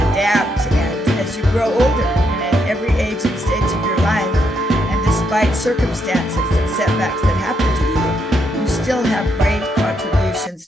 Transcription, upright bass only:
0, 0, Header, 1, 3, 480
1, 0, Start_track
1, 0, Key_signature, 2, "major"
1, 0, Tempo, 362319
1, 942, Time_signature, 4, 2, 24, 8
1, 13869, End_track
2, 0, Start_track
2, 0, Title_t, "Upright bass"
2, 0, Program_c, 0, 32
2, 0, Note_on_c, 0, 31, 105
2, 157, Note_off_c, 0, 31, 0
2, 456, Note_on_c, 0, 38, 99
2, 636, Note_off_c, 0, 38, 0
2, 750, Note_on_c, 0, 37, 93
2, 870, Note_off_c, 0, 37, 0
2, 941, Note_on_c, 0, 38, 103
2, 1120, Note_off_c, 0, 38, 0
2, 1416, Note_on_c, 0, 45, 100
2, 1597, Note_off_c, 0, 45, 0
2, 1899, Note_on_c, 0, 42, 100
2, 2079, Note_off_c, 0, 42, 0
2, 2371, Note_on_c, 0, 35, 109
2, 2553, Note_off_c, 0, 35, 0
2, 2862, Note_on_c, 0, 38, 100
2, 3040, Note_off_c, 0, 38, 0
2, 3338, Note_on_c, 0, 42, 92
2, 3518, Note_off_c, 0, 42, 0
2, 3820, Note_on_c, 0, 38, 104
2, 3999, Note_off_c, 0, 38, 0
2, 4297, Note_on_c, 0, 45, 94
2, 4477, Note_off_c, 0, 45, 0
2, 4587, Note_on_c, 0, 45, 91
2, 4709, Note_off_c, 0, 45, 0
2, 4784, Note_on_c, 0, 33, 102
2, 4962, Note_off_c, 0, 33, 0
2, 5269, Note_on_c, 0, 40, 90
2, 5446, Note_off_c, 0, 40, 0
2, 5746, Note_on_c, 0, 37, 99
2, 5924, Note_off_c, 0, 37, 0
2, 6229, Note_on_c, 0, 31, 95
2, 6406, Note_off_c, 0, 31, 0
2, 6710, Note_on_c, 0, 33, 109
2, 6887, Note_off_c, 0, 33, 0
2, 7183, Note_on_c, 0, 37, 105
2, 7362, Note_off_c, 0, 37, 0
2, 7666, Note_on_c, 0, 33, 103
2, 7845, Note_off_c, 0, 33, 0
2, 8153, Note_on_c, 0, 40, 94
2, 8329, Note_off_c, 0, 40, 0
2, 8429, Note_on_c, 0, 40, 93
2, 8551, Note_off_c, 0, 40, 0
2, 8622, Note_on_c, 0, 38, 104
2, 8802, Note_off_c, 0, 38, 0
2, 9098, Note_on_c, 0, 45, 100
2, 9279, Note_off_c, 0, 45, 0
2, 9578, Note_on_c, 0, 42, 116
2, 9759, Note_off_c, 0, 42, 0
2, 10065, Note_on_c, 0, 35, 103
2, 10243, Note_off_c, 0, 35, 0
2, 10536, Note_on_c, 0, 33, 101
2, 10717, Note_off_c, 0, 33, 0
2, 11015, Note_on_c, 0, 37, 92
2, 11196, Note_off_c, 0, 37, 0
2, 11497, Note_on_c, 0, 33, 109
2, 11677, Note_off_c, 0, 33, 0
2, 11972, Note_on_c, 0, 40, 98
2, 12154, Note_off_c, 0, 40, 0
2, 12264, Note_on_c, 0, 40, 95
2, 12386, Note_off_c, 0, 40, 0
2, 12459, Note_on_c, 0, 38, 105
2, 12638, Note_off_c, 0, 38, 0
2, 12946, Note_on_c, 0, 45, 86
2, 13123, Note_off_c, 0, 45, 0
2, 13419, Note_on_c, 0, 42, 100
2, 13598, Note_off_c, 0, 42, 0
2, 13869, End_track
3, 0, Start_track
3, 0, Title_t, "Muted upright bass strokes"
3, 266, Note_on_c, 9, 29, 66
3, 398, Note_off_c, 9, 29, 0
3, 1228, Note_on_c, 9, 29, 70
3, 1360, Note_off_c, 9, 29, 0
3, 1706, Note_on_c, 9, 29, 77
3, 1838, Note_off_c, 9, 29, 0
3, 2183, Note_on_c, 9, 29, 73
3, 2315, Note_off_c, 9, 29, 0
3, 2667, Note_on_c, 9, 29, 70
3, 2800, Note_off_c, 9, 29, 0
3, 3623, Note_on_c, 9, 29, 78
3, 3755, Note_off_c, 9, 29, 0
3, 4105, Note_on_c, 9, 29, 75
3, 4237, Note_off_c, 9, 29, 0
3, 5072, Note_on_c, 9, 29, 69
3, 5205, Note_off_c, 9, 29, 0
3, 5556, Note_on_c, 9, 29, 71
3, 5689, Note_off_c, 9, 29, 0
3, 6033, Note_on_c, 9, 29, 67
3, 6166, Note_off_c, 9, 29, 0
3, 6513, Note_on_c, 9, 29, 77
3, 6646, Note_off_c, 9, 29, 0
3, 6999, Note_on_c, 9, 29, 73
3, 7131, Note_off_c, 9, 29, 0
3, 7954, Note_on_c, 9, 29, 66
3, 8087, Note_off_c, 9, 29, 0
3, 8906, Note_on_c, 9, 29, 78
3, 9038, Note_off_c, 9, 29, 0
3, 9391, Note_on_c, 9, 29, 77
3, 9523, Note_off_c, 9, 29, 0
3, 9870, Note_on_c, 9, 29, 77
3, 10003, Note_off_c, 9, 29, 0
3, 10821, Note_on_c, 9, 29, 73
3, 10954, Note_off_c, 9, 29, 0
3, 11300, Note_on_c, 9, 29, 75
3, 11433, Note_off_c, 9, 29, 0
3, 11782, Note_on_c, 9, 29, 78
3, 11914, Note_off_c, 9, 29, 0
3, 12743, Note_on_c, 9, 29, 74
3, 12875, Note_off_c, 9, 29, 0
3, 13227, Note_on_c, 9, 29, 69
3, 13360, Note_off_c, 9, 29, 0
3, 13705, Note_on_c, 9, 29, 75
3, 13838, Note_off_c, 9, 29, 0
3, 13869, End_track
0, 0, End_of_file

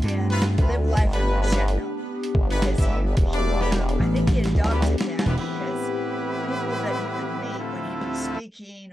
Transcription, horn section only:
0, 0, Header, 1, 2, 480
1, 0, Start_track
1, 0, Key_signature, 0, "minor"
1, 0, Tempo, 550459
1, 847, Time_signature, 4, 2, 24, 8
1, 7338, End_track
2, 0, Start_track
2, 0, Title_t, "Horn section"
2, 0, Program_c, 0, 61
2, 268, Note_on_c, 0, 59, 102
2, 268, Note_on_c, 0, 60, 96
2, 268, Note_on_c, 0, 71, 111
2, 269, Note_on_c, 0, 64, 90
2, 270, Note_on_c, 0, 65, 90
2, 366, Note_off_c, 0, 59, 0
2, 366, Note_off_c, 0, 60, 0
2, 366, Note_off_c, 0, 64, 0
2, 366, Note_off_c, 0, 71, 0
2, 367, Note_off_c, 0, 65, 0
2, 508, Note_on_c, 0, 60, 76
2, 509, Note_on_c, 0, 64, 67
2, 510, Note_on_c, 0, 59, 74
2, 510, Note_on_c, 0, 65, 68
2, 510, Note_on_c, 0, 71, 81
2, 605, Note_off_c, 0, 60, 0
2, 606, Note_off_c, 0, 64, 0
2, 606, Note_off_c, 0, 65, 0
2, 607, Note_off_c, 0, 59, 0
2, 607, Note_off_c, 0, 71, 0
2, 986, Note_on_c, 0, 67, 83
2, 986, Note_on_c, 0, 71, 103
2, 987, Note_on_c, 0, 59, 91
2, 987, Note_on_c, 0, 62, 82
2, 1193, Note_off_c, 0, 59, 0
2, 1193, Note_off_c, 0, 62, 0
2, 1193, Note_off_c, 0, 67, 0
2, 1193, Note_off_c, 0, 71, 0
2, 1229, Note_on_c, 0, 59, 78
2, 1229, Note_on_c, 0, 62, 71
2, 1229, Note_on_c, 0, 67, 73
2, 1230, Note_on_c, 0, 71, 86
2, 1408, Note_off_c, 0, 59, 0
2, 1408, Note_off_c, 0, 62, 0
2, 1408, Note_off_c, 0, 67, 0
2, 1408, Note_off_c, 0, 71, 0
2, 2185, Note_on_c, 0, 62, 94
2, 2185, Note_on_c, 0, 71, 112
2, 2186, Note_on_c, 0, 59, 100
2, 2186, Note_on_c, 0, 67, 93
2, 2284, Note_off_c, 0, 62, 0
2, 2284, Note_off_c, 0, 67, 0
2, 2284, Note_off_c, 0, 71, 0
2, 2285, Note_off_c, 0, 59, 0
2, 2423, Note_on_c, 0, 62, 73
2, 2423, Note_on_c, 0, 67, 75
2, 2424, Note_on_c, 0, 64, 84
2, 2424, Note_on_c, 0, 76, 91
2, 2425, Note_on_c, 0, 59, 80
2, 2605, Note_off_c, 0, 62, 0
2, 2605, Note_off_c, 0, 64, 0
2, 2605, Note_off_c, 0, 67, 0
2, 2605, Note_off_c, 0, 76, 0
2, 2606, Note_off_c, 0, 59, 0
2, 2907, Note_on_c, 0, 64, 89
2, 2907, Note_on_c, 0, 67, 89
2, 2907, Note_on_c, 0, 74, 109
2, 2908, Note_on_c, 0, 62, 98
2, 3113, Note_off_c, 0, 64, 0
2, 3113, Note_off_c, 0, 74, 0
2, 3114, Note_off_c, 0, 62, 0
2, 3114, Note_off_c, 0, 67, 0
2, 3143, Note_on_c, 0, 64, 84
2, 3144, Note_on_c, 0, 59, 93
2, 3144, Note_on_c, 0, 62, 91
2, 3144, Note_on_c, 0, 67, 86
2, 3144, Note_on_c, 0, 71, 101
2, 3243, Note_off_c, 0, 64, 0
2, 3244, Note_off_c, 0, 59, 0
2, 3244, Note_off_c, 0, 62, 0
2, 3244, Note_off_c, 0, 67, 0
2, 3244, Note_off_c, 0, 71, 0
2, 4106, Note_on_c, 0, 62, 77
2, 4107, Note_on_c, 0, 59, 79
2, 4107, Note_on_c, 0, 64, 70
2, 4107, Note_on_c, 0, 67, 73
2, 4107, Note_on_c, 0, 71, 86
2, 4205, Note_off_c, 0, 59, 0
2, 4205, Note_off_c, 0, 62, 0
2, 4205, Note_off_c, 0, 64, 0
2, 4205, Note_off_c, 0, 67, 0
2, 4205, Note_off_c, 0, 71, 0
2, 4586, Note_on_c, 0, 59, 77
2, 4586, Note_on_c, 0, 60, 78
2, 4586, Note_on_c, 0, 71, 84
2, 4587, Note_on_c, 0, 64, 73
2, 4587, Note_on_c, 0, 67, 69
2, 4674, Note_off_c, 0, 64, 0
2, 4674, Note_off_c, 0, 67, 0
2, 4675, Note_off_c, 0, 59, 0
2, 4675, Note_off_c, 0, 60, 0
2, 4675, Note_off_c, 0, 71, 0
2, 4685, Note_on_c, 0, 45, 79
2, 4685, Note_on_c, 0, 59, 81
2, 4685, Note_on_c, 0, 60, 72
2, 4685, Note_on_c, 0, 64, 70
2, 4685, Note_on_c, 0, 67, 75
2, 4685, Note_on_c, 0, 71, 88
2, 6582, Note_off_c, 0, 45, 0
2, 6582, Note_off_c, 0, 59, 0
2, 6582, Note_off_c, 0, 60, 0
2, 6582, Note_off_c, 0, 64, 0
2, 6582, Note_off_c, 0, 67, 0
2, 6582, Note_off_c, 0, 71, 0
2, 6606, Note_on_c, 0, 65, 75
2, 6607, Note_on_c, 0, 50, 83
2, 6607, Note_on_c, 0, 57, 81
2, 6607, Note_on_c, 0, 64, 73
2, 6607, Note_on_c, 0, 69, 88
2, 6609, Note_on_c, 0, 60, 76
2, 7338, Note_off_c, 0, 50, 0
2, 7338, Note_off_c, 0, 57, 0
2, 7338, Note_off_c, 0, 60, 0
2, 7338, Note_off_c, 0, 64, 0
2, 7338, Note_off_c, 0, 65, 0
2, 7338, Note_off_c, 0, 69, 0
2, 7338, End_track
0, 0, End_of_file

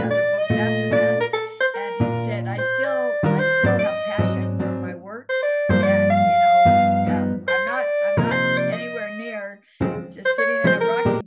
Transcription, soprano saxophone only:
0, 0, Header, 1, 2, 480
1, 0, Start_track
1, 0, Key_signature, -3, "major"
1, 0, Tempo, 410959
1, 100, Time_signature, 3, 2, 24, 8
1, 13090, End_track
2, 0, Start_track
2, 0, Title_t, "Soprano saxophone"
2, 0, Program_c, 0, 64
2, 123, Note_on_c, 0, 74, 90
2, 445, Note_on_c, 0, 75, 98
2, 462, Note_off_c, 0, 74, 0
2, 1071, Note_off_c, 0, 75, 0
2, 1079, Note_on_c, 0, 74, 91
2, 1368, Note_off_c, 0, 74, 0
2, 1404, Note_on_c, 0, 70, 69
2, 1470, Note_off_c, 0, 70, 0
2, 1556, Note_on_c, 0, 69, 78
2, 1696, Note_off_c, 0, 69, 0
2, 1872, Note_on_c, 0, 72, 81
2, 1940, Note_off_c, 0, 72, 0
2, 2035, Note_on_c, 0, 70, 73
2, 2779, Note_off_c, 0, 70, 0
2, 3017, Note_on_c, 0, 72, 80
2, 3324, Note_on_c, 0, 74, 90
2, 3341, Note_off_c, 0, 72, 0
2, 3789, Note_off_c, 0, 74, 0
2, 3802, Note_on_c, 0, 70, 82
2, 3954, Note_on_c, 0, 72, 96
2, 3972, Note_off_c, 0, 70, 0
2, 4265, Note_off_c, 0, 72, 0
2, 4273, Note_on_c, 0, 74, 88
2, 4412, Note_off_c, 0, 74, 0
2, 4426, Note_on_c, 0, 75, 96
2, 5173, Note_off_c, 0, 75, 0
2, 6183, Note_on_c, 0, 72, 85
2, 6326, Note_off_c, 0, 72, 0
2, 6336, Note_on_c, 0, 74, 90
2, 6656, Note_on_c, 0, 72, 89
2, 6673, Note_off_c, 0, 74, 0
2, 6800, Note_off_c, 0, 72, 0
2, 6807, Note_on_c, 0, 74, 103
2, 7107, Note_off_c, 0, 74, 0
2, 7128, Note_on_c, 0, 77, 109
2, 8524, Note_off_c, 0, 77, 0
2, 8732, Note_on_c, 0, 72, 88
2, 8969, Note_on_c, 0, 73, 64
2, 8987, Note_off_c, 0, 72, 0
2, 9066, Note_on_c, 0, 74, 91
2, 9084, Note_off_c, 0, 73, 0
2, 9547, Note_on_c, 0, 70, 81
2, 9565, Note_off_c, 0, 74, 0
2, 9709, Note_on_c, 0, 72, 89
2, 9727, Note_off_c, 0, 70, 0
2, 10016, Note_on_c, 0, 74, 81
2, 10033, Note_off_c, 0, 72, 0
2, 10175, Note_off_c, 0, 74, 0
2, 10188, Note_on_c, 0, 75, 83
2, 10938, Note_off_c, 0, 75, 0
2, 11974, Note_on_c, 0, 72, 80
2, 12038, Note_off_c, 0, 72, 0
2, 12127, Note_on_c, 0, 73, 86
2, 12415, Note_off_c, 0, 73, 0
2, 12461, Note_on_c, 0, 72, 88
2, 12524, Note_off_c, 0, 72, 0
2, 12619, Note_on_c, 0, 70, 89
2, 13050, Note_off_c, 0, 70, 0
2, 13090, End_track
0, 0, End_of_file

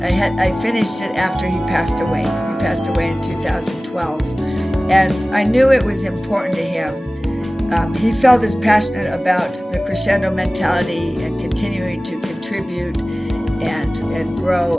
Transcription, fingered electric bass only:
0, 0, Header, 1, 3, 480
1, 0, Start_track
1, 0, Key_signature, 3, "major"
1, 0, Tempo, 713436
1, 68, Time_signature, 4, 2, 24, 8
1, 9929, End_track
2, 0, Start_track
2, 0, Title_t, "Fingered electric bass"
2, 0, Program_c, 0, 33
2, 66, Note_on_c, 0, 33, 99
2, 390, Note_off_c, 0, 33, 0
2, 905, Note_on_c, 0, 37, 92
2, 1014, Note_off_c, 0, 37, 0
2, 1025, Note_on_c, 0, 32, 93
2, 1242, Note_off_c, 0, 32, 0
2, 1386, Note_on_c, 0, 33, 89
2, 1602, Note_off_c, 0, 33, 0
2, 1747, Note_on_c, 0, 31, 93
2, 1855, Note_off_c, 0, 31, 0
2, 1867, Note_on_c, 0, 43, 94
2, 1975, Note_off_c, 0, 43, 0
2, 1987, Note_on_c, 0, 31, 101
2, 2310, Note_off_c, 0, 31, 0
2, 2825, Note_on_c, 0, 35, 92
2, 2934, Note_off_c, 0, 35, 0
2, 2950, Note_on_c, 0, 28, 99
2, 3056, Note_off_c, 0, 28, 0
2, 3070, Note_on_c, 0, 40, 100
2, 3176, Note_off_c, 0, 40, 0
2, 3189, Note_on_c, 0, 40, 84
2, 3296, Note_off_c, 0, 40, 0
2, 3310, Note_on_c, 0, 38, 91
2, 3416, Note_off_c, 0, 38, 0
2, 3432, Note_on_c, 0, 37, 86
2, 3537, Note_off_c, 0, 37, 0
2, 3669, Note_on_c, 0, 35, 85
2, 3776, Note_off_c, 0, 35, 0
2, 3788, Note_on_c, 0, 37, 80
2, 3895, Note_off_c, 0, 37, 0
2, 3907, Note_on_c, 0, 33, 93
2, 4230, Note_off_c, 0, 33, 0
2, 4748, Note_on_c, 0, 37, 70
2, 4872, Note_on_c, 0, 30, 89
2, 4882, Note_off_c, 0, 37, 0
2, 5086, Note_off_c, 0, 30, 0
2, 5228, Note_on_c, 0, 32, 83
2, 5443, Note_off_c, 0, 32, 0
2, 5591, Note_on_c, 0, 30, 83
2, 5698, Note_off_c, 0, 30, 0
2, 5709, Note_on_c, 0, 42, 86
2, 5816, Note_off_c, 0, 42, 0
2, 5831, Note_on_c, 0, 30, 92
2, 6153, Note_off_c, 0, 30, 0
2, 6670, Note_on_c, 0, 33, 85
2, 6777, Note_off_c, 0, 33, 0
2, 6793, Note_on_c, 0, 28, 96
2, 7007, Note_off_c, 0, 28, 0
2, 7153, Note_on_c, 0, 30, 88
2, 7259, Note_off_c, 0, 30, 0
2, 7392, Note_on_c, 0, 30, 83
2, 7498, Note_off_c, 0, 30, 0
2, 7509, Note_on_c, 0, 34, 97
2, 7724, Note_off_c, 0, 34, 0
2, 7748, Note_on_c, 0, 33, 105
2, 8072, Note_off_c, 0, 33, 0
2, 8595, Note_on_c, 0, 37, 82
2, 8713, Note_on_c, 0, 30, 96
2, 8723, Note_off_c, 0, 37, 0
2, 8926, Note_off_c, 0, 30, 0
2, 9067, Note_on_c, 0, 32, 81
2, 9176, Note_off_c, 0, 32, 0
2, 9309, Note_on_c, 0, 32, 83
2, 9417, Note_off_c, 0, 32, 0
2, 9429, Note_on_c, 0, 31, 82
2, 9644, Note_off_c, 0, 31, 0
2, 9670, Note_on_c, 0, 30, 96
2, 9929, Note_off_c, 0, 30, 0
2, 9929, End_track
3, 0, Start_track
3, 0, Title_t, "Muted fingered electric bass strokes"
3, 785, Note_on_c, 9, 29, 47
3, 852, Note_off_c, 9, 29, 0
3, 2708, Note_on_c, 9, 29, 46
3, 2775, Note_off_c, 9, 29, 0
3, 4629, Note_on_c, 9, 29, 43
3, 4696, Note_off_c, 9, 29, 0
3, 6551, Note_on_c, 9, 29, 41
3, 6618, Note_off_c, 9, 29, 0
3, 8472, Note_on_c, 9, 29, 43
3, 8540, Note_off_c, 9, 29, 0
3, 9929, End_track
0, 0, End_of_file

